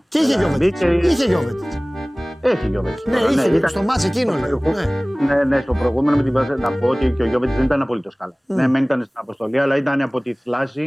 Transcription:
0.37 0.64 G1 medium
0.37 0.54 A#3 medium
0.37 0.54 D4 medium
0.37 0.55 G4 medium
0.71 0.88 A#3 medium
0.71 0.88 D4 soft
0.71 0.88 F#4 medium
0.83 1.09 D2 medium
0.83 1.08 F#4 medium
1.04 1.16 A#3 medium
1.04 1.16 D4 medium
1.04 1.16 G4 medium
1.04 1.19 G4 medium
1.17 1.28 A4 medium
1.27 1.54 G1 medium
1.27 1.44 A#3 medium
1.27 1.44 D4 medium
1.27 1.44 A4 medium
1.27 1.53 A#4 loud
1.51 1.64 G4 medium
1.60 1.77 A#3 medium
1.60 1.77 D4 medium
1.60 1.73 D#4 medium
1.60 1.77 G4 medium
1.72 1.98 D2 medium
1.72 2.15 D4 medium
1.93 2.05 A#3 medium
1.93 2.05 D4 medium
1.93 2.05 G4 medium
2.15 2.43 D#2 medium
2.15 2.32 A#3 medium
2.15 2.32 D#4 medium
2.15 2.33 G4 medium
2.50 2.66 A#3 medium
2.50 2.67 D#4 medium
2.50 2.67 F#4 medium
2.61 2.87 A#1 medium
2.61 2.84 F#4 medium
2.83 2.94 A#3 medium
2.83 2.95 D#4 medium
2.83 2.96 G4 medium
2.83 2.95 A4 medium
2.94 3.07 A4 medium
3.05 3.32 D#2 medium
3.05 3.22 A#3 medium
3.05 3.23 D#4 medium
3.05 3.22 G4 medium
3.05 3.27 A#4 loud
3.28 3.40 G4 medium
3.39 3.56 A#3 medium
3.39 3.56 D#4 soft
3.39 3.56 G4 medium
3.39 3.51 A4 medium
3.49 3.77 D2 medium
3.49 3.94 A#4 medium
3.72 3.83 A#3 medium
3.72 3.84 D#4 medium
3.72 3.83 G4 medium
3.95 4.22 G2 medium
3.95 4.11 A#3 medium
3.95 4.12 D4 medium
3.95 4.12 G4 medium
4.28 4.44 A#3 medium
4.28 4.45 D4 soft
4.28 4.45 G4 medium
4.39 4.65 D2 medium
4.39 4.59 F#4 medium
4.60 4.72 A#3 medium
4.60 4.72 D4 medium
4.60 4.74 G4 medium
4.60 4.72 G4 medium
4.72 4.85 A4 medium
4.83 5.10 G2 medium
4.83 5.00 A#3 medium
4.83 5.00 D4 medium
4.83 5.00 G4 medium
4.83 5.06 A#4 medium
5.05 5.17 G4 medium
5.15 5.33 A#3 medium
5.15 5.33 D4 medium
5.15 5.29 D#4 medium
5.15 5.33 F#4 medium
5.28 5.53 D2 medium
5.28 5.71 D4 medium
5.50 5.60 A#3 medium
5.50 5.60 D4 medium
5.50 5.61 G4 medium
5.70 5.97 D#2 medium
5.70 5.87 A#3 medium
5.70 5.88 D#4 medium
5.70 5.88 G4 medium
6.04 6.20 A#3 medium
6.04 6.20 D#4 medium
6.04 6.20 A4 medium
6.14 6.40 A#1 medium
6.14 6.35 F#4 medium
6.36 6.47 A#3 medium
6.36 6.47 D#4 medium
6.36 6.47 G4 medium
6.36 6.51 G4 medium
6.50 6.62 A4 medium
6.57 6.84 G2 medium
6.57 6.74 A#3 medium
6.57 6.74 D4 soft
6.57 6.74 G4 medium
6.57 6.80 A#4 medium
6.81 6.90 A#4 loud
6.90 7.06 A#3 medium
6.90 7.07 D4 medium
6.90 7.07 G4 medium
6.90 7.04 A4 medium
7.02 7.28 D2 medium
7.02 7.35 G4 medium
7.23 7.34 A#3 medium
7.23 7.34 D4 medium
7.23 7.34 G4 medium
7.42 7.65 G1 medium
7.42 7.65 A#3 medium
7.42 7.65 D4 medium
7.42 7.64 G4 medium
7.42 7.65 G4 medium

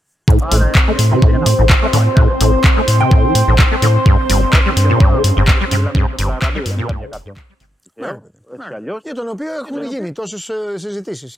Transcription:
0.28 0.38 A2 loud
0.28 7.85 C4 medium
0.28 7.85 C5 medium
0.28 kick loud
0.51 0.67 A1 loud
0.51 0.62 A2 medium
0.51 open hi-hat loud
0.75 kick loud
0.75 clap loud
0.88 0.91 A3 medium
0.99 1.14 A2 medium
0.99 open hi-hat medium
1.12 1.21 C3 medium
1.22 1.37 A2 medium
1.22 kick loud
1.35 1.44 E3 loud
1.46 1.54 A2 loud
1.46 open hi-hat loud
1.59 1.73 A1 loud
1.59 1.65 A2 medium
1.70 1.74 A2 medium
1.70 kick loud
1.70 clap loud
1.82 1.86 A3 medium
1.93 2.09 A2 loud
1.93 1.98 D3 medium
1.93 open hi-hat medium
2.17 2.27 A2 loud
2.17 kick loud
2.40 2.56 A1 loud
2.40 2.51 A2 medium
2.40 open hi-hat loud
2.64 kick loud
2.64 clap loud
2.77 2.81 A3 medium
2.88 3.03 A2 medium
2.88 open hi-hat loud
3.00 3.10 C3 medium
3.00 3.35 G5 medium
3.11 3.26 A2 medium
3.11 kick loud
3.24 3.33 E3 loud
3.35 3.43 A2 medium
3.35 open hi-hat loud
3.48 3.62 A1 loud
3.48 3.54 A2 medium
3.59 3.63 A2 medium
3.59 kick loud
3.59 clap loud
3.71 3.75 A3 medium
3.82 3.98 A2 loud
3.82 3.87 D3 medium
3.82 open hi-hat medium
4.06 4.16 G2 loud
4.06 kick loud
4.29 4.45 G1 loud
4.29 4.40 G2 medium
4.29 open hi-hat loud
4.53 kick loud
4.53 clap loud
4.66 4.69 G3 medium
4.77 4.92 G2 loud
4.77 open hi-hat loud
4.90 4.99 A#2 medium
5.00 5.15 G2 medium
5.00 kick loud
5.13 5.22 D3 loud
5.24 5.32 G2 medium
5.24 open hi-hat loud
5.37 5.51 G1 loud
5.37 5.43 G2 medium
5.48 5.52 G2 medium
5.48 kick loud
5.48 clap loud
5.61 5.64 G3 medium
5.71 5.87 G2 loud
5.71 5.76 C3 medium
5.71 open hi-hat medium
5.95 6.05 G2 loud
5.95 kick loud
6.18 6.34 G1 loud
6.18 6.29 G2 medium
6.18 open hi-hat loud
6.42 kick loud
6.42 clap loud
6.55 6.59 G3 medium
6.66 6.81 G2 loud
6.66 open hi-hat loud
6.79 6.88 A#2 medium
6.89 7.04 G2 medium
6.89 kick loud
7.02 7.11 D3 loud
7.13 7.21 F1 medium
7.13 open hi-hat loud
7.25 7.40 G2 loud
7.25 7.32 G2 medium
7.37 7.41 G2 medium
7.37 kick loud
7.37 clap loud
7.49 7.53 G3 medium
7.60 7.75 G1 loud
7.60 7.65 C3 medium
7.60 open hi-hat medium

